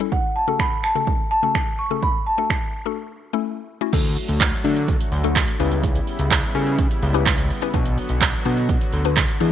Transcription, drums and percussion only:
0.12 kick loud
0.59 finger snap loud
0.59 kick loud
0.84 finger snap medium
1.07 kick loud
1.55 finger snap loud
1.55 kick loud
2.03 kick loud
2.50 finger snap loud
2.50 kick loud
3.93 kick loud
3.93 closed hi-hat medium
3.93 crash loud
3.93 shaker medium
4.05 closed hi-hat medium
4.05 shaker medium
4.17 open hi-hat medium
4.17 shaker soft
4.28 closed hi-hat medium
4.28 shaker medium
4.40 kick loud
4.40 clap loud
4.40 closed hi-hat medium
4.40 shaker medium
4.53 closed hi-hat soft
4.53 shaker soft
4.64 open hi-hat medium
4.64 shaker medium
4.77 closed hi-hat soft
4.77 shaker medium
4.88 kick loud
4.88 closed hi-hat medium
4.88 shaker medium
5.01 closed hi-hat medium
5.01 shaker medium
5.12 open hi-hat medium
5.12 shaker medium
5.24 closed hi-hat soft
5.24 shaker medium
5.36 kick loud
5.36 clap loud
5.36 closed hi-hat medium
5.36 shaker medium
5.48 closed hi-hat medium
5.48 shaker medium
5.60 open hi-hat medium
5.60 shaker medium
5.72 closed hi-hat medium
5.72 shaker medium
5.84 kick loud
5.84 closed hi-hat medium
5.84 shaker medium
5.96 closed hi-hat medium
5.96 shaker medium
6.07 open hi-hat medium
6.07 shaker medium
6.19 closed hi-hat medium
6.19 shaker medium
6.31 kick loud
6.31 clap loud
6.31 closed hi-hat medium
6.31 shaker medium
6.43 closed hi-hat soft
6.43 shaker soft
6.55 open hi-hat medium
6.55 shaker medium
6.67 closed hi-hat soft
6.67 shaker medium
6.79 kick loud
6.79 closed hi-hat medium
6.79 shaker medium
6.91 closed hi-hat medium
6.91 shaker medium
7.03 open hi-hat medium
7.03 shaker medium
7.15 closed hi-hat soft
7.15 shaker medium
7.26 kick loud
7.26 clap loud
7.26 closed hi-hat medium
7.26 shaker medium
7.38 closed hi-hat medium
7.38 shaker medium
7.50 open hi-hat medium
7.50 shaker medium
7.62 closed hi-hat medium
7.62 shaker medium
7.74 kick loud
7.74 closed hi-hat medium
7.74 shaker medium
7.86 closed hi-hat medium
7.86 shaker medium
7.98 open hi-hat medium
7.98 shaker medium
8.09 closed hi-hat medium
8.09 shaker medium
8.21 kick loud
8.21 clap loud
8.21 closed hi-hat medium
8.21 shaker medium
8.33 closed hi-hat soft
8.33 shaker medium
8.45 open hi-hat medium
8.45 shaker medium
8.57 closed hi-hat medium
8.57 shaker medium
8.69 kick loud
8.69 closed hi-hat medium
8.69 shaker medium
8.81 closed hi-hat medium
8.81 shaker medium
8.93 open hi-hat medium
8.93 shaker medium
9.05 closed hi-hat medium
9.05 shaker medium
9.17 kick loud
9.17 clap loud
9.17 closed hi-hat medium
9.17 shaker medium
9.28 closed hi-hat medium
9.28 shaker medium
9.40 open hi-hat medium
9.40 shaker medium

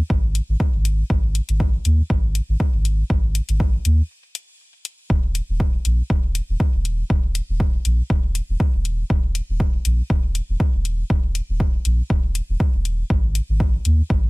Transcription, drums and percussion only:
0.10 kick loud
0.35 closed hi-hat medium
0.60 kick loud
0.85 closed hi-hat medium
1.10 kick loud
1.35 closed hi-hat medium
1.49 closed hi-hat soft
1.60 kick loud
1.85 closed hi-hat medium
2.10 kick loud
2.35 closed hi-hat medium
2.60 kick loud
2.85 closed hi-hat medium
3.10 kick loud
3.35 closed hi-hat medium
3.49 closed hi-hat soft
3.60 kick loud
3.85 closed hi-hat medium
4.35 closed hi-hat medium
4.85 closed hi-hat medium
5.10 kick loud
5.35 closed hi-hat medium
5.60 kick loud
5.85 closed hi-hat medium
6.10 kick loud
6.35 closed hi-hat medium
6.60 kick loud
6.85 closed hi-hat medium
7.10 kick loud
7.35 closed hi-hat medium
7.60 kick loud
7.85 closed hi-hat medium
8.10 kick loud
8.35 closed hi-hat medium
8.60 kick loud
8.85 closed hi-hat medium
9.10 kick loud
9.35 closed hi-hat medium
9.60 kick loud
9.85 closed hi-hat medium
10.10 kick loud
10.35 closed hi-hat medium
10.60 kick loud
10.85 closed hi-hat medium
11.10 kick loud
11.35 closed hi-hat medium
11.60 kick loud
11.85 closed hi-hat medium
12.10 kick loud
12.35 closed hi-hat medium
12.60 kick loud
12.85 closed hi-hat medium
13.10 kick loud
13.35 closed hi-hat medium
13.60 kick loud
13.85 closed hi-hat medium
14.10 kick loud

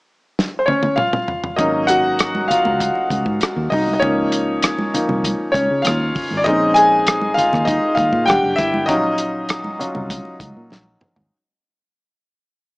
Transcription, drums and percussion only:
0.39 snare medium
0.68 high tom medium
0.83 high tom medium
0.98 mid tom medium
1.13 mid tom medium
1.28 floor tom medium
1.44 floor tom medium
1.59 kick medium
1.59 closed hi-hat medium
1.88 closed hi-hat medium
2.19 cross-stick loud
2.19 closed hi-hat medium
2.35 muted conga soft
2.35 high conga medium
2.50 closed hi-hat medium
2.50 low conga medium
2.65 low conga medium
2.80 kick medium
2.80 closed hi-hat medium
2.80 high conga medium
2.95 muted conga soft
3.10 kick medium
3.10 closed hi-hat medium
3.10 high conga medium
3.26 kick medium
3.40 cross-stick medium
3.40 closed hi-hat medium
3.40 high conga medium
3.72 kick medium
3.72 open hi-hat soft
3.72 low conga soft
3.88 high conga medium
4.02 kick medium
4.02 closed hi-hat medium
4.02 muted conga soft
4.32 closed hi-hat medium
4.62 cross-stick loud
4.62 closed hi-hat medium
4.79 muted conga soft
4.79 high conga medium
4.94 closed hi-hat medium
4.94 low conga medium
5.09 low conga medium
5.24 kick medium
5.24 closed hi-hat medium
5.24 muted conga soft
5.24 high conga medium
5.54 kick medium
5.54 closed hi-hat medium
5.54 high conga medium
5.84 cross-stick medium
5.84 closed hi-hat medium
5.84 high conga medium
6.00 muted conga soft
6.15 kick medium
6.15 open hi-hat medium
6.15 low conga medium
6.31 high conga medium
6.46 kick loud
6.46 closed hi-hat medium
6.76 closed hi-hat medium
7.07 cross-stick loud
7.07 closed hi-hat medium
7.22 muted conga soft
7.22 high conga medium
7.38 closed hi-hat medium
7.38 low conga medium
7.53 cross-stick soft
7.53 low conga medium
7.68 kick medium
7.68 closed hi-hat medium
7.68 high conga medium
7.97 kick loud
7.97 closed hi-hat medium
7.97 high conga medium
8.13 kick medium
8.27 cross-stick medium
8.27 closed hi-hat medium
8.27 muted conga soft
8.27 high conga medium
8.43 muted conga soft
8.58 kick medium
8.58 closed hi-hat medium
8.58 low conga soft
8.74 high conga medium
8.89 kick loud
8.89 closed hi-hat medium
9.04 muted conga soft
9.18 closed hi-hat medium
9.49 cross-stick loud
9.49 closed hi-hat medium
9.64 muted conga soft
9.64 high conga medium
9.80 closed hi-hat medium
9.80 low conga medium
9.95 low conga medium
10.10 kick medium
10.10 closed hi-hat loud
10.10 high conga medium
10.25 muted conga soft
10.40 kick medium
10.40 closed hi-hat medium
10.40 high conga medium
10.70 snare soft
10.70 muted conga soft
10.70 high conga medium
10.86 muted conga soft
11.01 mid tom medium
11.01 low conga medium
11.16 floor tom medium
11.16 high conga medium

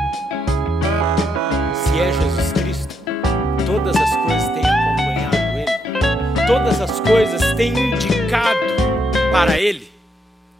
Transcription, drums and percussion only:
0.13 closed hi-hat medium
0.47 kick loud
0.47 closed hi-hat medium
0.82 closed hi-hat medium
1.17 snare loud
1.17 closed hi-hat medium
1.51 closed hi-hat medium
1.86 kick loud
1.86 closed hi-hat medium
2.20 kick medium
2.20 closed hi-hat medium
2.39 kick medium
2.55 snare loud
2.55 closed hi-hat medium
2.90 closed hi-hat medium
3.25 kick loud
3.25 closed hi-hat medium
3.59 closed hi-hat medium
3.94 snare loud
3.94 closed hi-hat medium
4.28 closed hi-hat medium
4.63 kick loud
4.63 closed hi-hat medium
4.97 closed hi-hat medium
5.18 snare soft
5.32 snare loud
5.32 closed hi-hat medium
5.67 closed hi-hat medium
6.01 kick loud
6.01 closed hi-hat medium
6.36 closed hi-hat medium
6.70 snare loud
6.70 closed hi-hat medium
7.05 closed hi-hat medium
7.40 kick loud
7.40 closed hi-hat medium
7.75 closed hi-hat medium
7.94 snare soft
8.09 snare loud
8.09 closed hi-hat medium
8.44 closed hi-hat medium
8.78 kick loud
8.78 closed hi-hat medium
9.13 closed hi-hat medium
9.48 snare loud
9.48 closed hi-hat medium

